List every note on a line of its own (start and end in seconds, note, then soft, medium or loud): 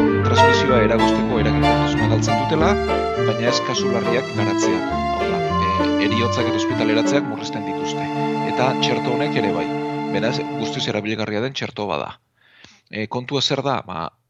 0.07 0.57 G1 medium
0.07 0.57 G2 medium
0.07 0.68 A#3 medium
0.07 0.22 G4 medium
0.23 0.38 A4 medium
0.36 0.55 A#4 medium
0.36 0.51 A#4 medium
0.36 0.51 E5 soft
0.36 0.51 A#5 medium
0.53 0.67 G4 medium
0.67 1.20 A1 soft
0.67 1.20 A2 soft
0.67 1.29 A3 medium
0.67 0.82 A4 medium
0.99 1.13 E4 medium
0.99 1.14 C#5 soft
0.99 1.13 E5 soft
0.99 1.14 A5 soft
1.30 1.85 D2 medium
1.30 1.85 D3 medium
1.30 2.25 D4 medium
1.30 2.28 F4 soft
1.64 1.79 D5 soft
1.64 1.78 F5 soft
1.64 1.79 A5 soft
1.96 2.48 A1 soft
1.96 2.49 A2 soft
1.96 2.05 A#5 soft
2.28 2.42 D5 soft
2.28 2.42 F5 soft
2.28 2.59 A5 soft
2.58 3.05 D2 medium
2.58 2.89 G4 medium
2.58 3.14 F5 medium
2.88 2.96 F3 soft
2.88 2.97 D4 soft
2.88 3.16 A4 medium
2.88 2.96 A4 soft
2.88 2.96 D5 soft
3.17 3.63 A#2 soft
3.17 3.30 G4 medium
3.17 3.75 D5 soft
3.46 3.55 F3 soft
3.46 3.55 D4 soft
3.46 3.75 F4 medium
3.46 3.55 A#4 soft
3.46 3.55 D5 soft
3.75 4.21 G2 soft
3.75 4.04 G4 soft
3.75 4.89 E5 medium
4.04 4.12 E3 soft
4.04 4.17 F4 soft
4.04 4.13 G4 soft
4.04 4.13 A#4 soft
4.04 4.13 E5 soft
4.32 4.78 A2 soft
4.32 4.79 E4 medium
4.61 4.69 A3 soft
4.61 4.70 G4 soft
4.61 4.70 A4 soft
4.61 4.70 C#5 soft
4.77 4.90 C#4 medium
4.90 5.36 D2 soft
4.90 5.19 F4 soft
4.90 5.48 F5 soft
5.19 5.28 A3 soft
5.19 5.28 F4 soft
5.19 5.49 G4 medium
5.19 5.27 A4 soft
5.19 5.27 D5 soft
5.49 5.96 F2 soft
5.49 5.81 F4 medium
5.49 6.71 D5 soft
5.79 5.87 A3 soft
5.79 5.87 D4 soft
5.79 6.11 D4 medium
5.79 5.87 A4 soft
5.79 5.87 D5 soft
6.08 6.57 G2 medium
6.08 6.39 F4 medium
6.39 6.48 G3 soft
6.39 6.72 E4 medium
6.39 6.48 G4 soft
6.39 6.48 A#4 soft
6.39 6.47 D5 soft
6.70 7.23 A2 soft
6.70 7.21 D4 medium
6.70 7.03 E5 soft
7.04 7.12 G3 soft
7.04 7.12 E4 soft
7.04 7.13 A4 soft
7.04 7.12 C#5 soft
7.21 7.36 C#4 soft
7.36 10.70 D3 soft
7.36 10.71 A3 soft
7.36 10.70 D4 soft
7.36 10.71 F5 soft
7.36 10.71 A5 soft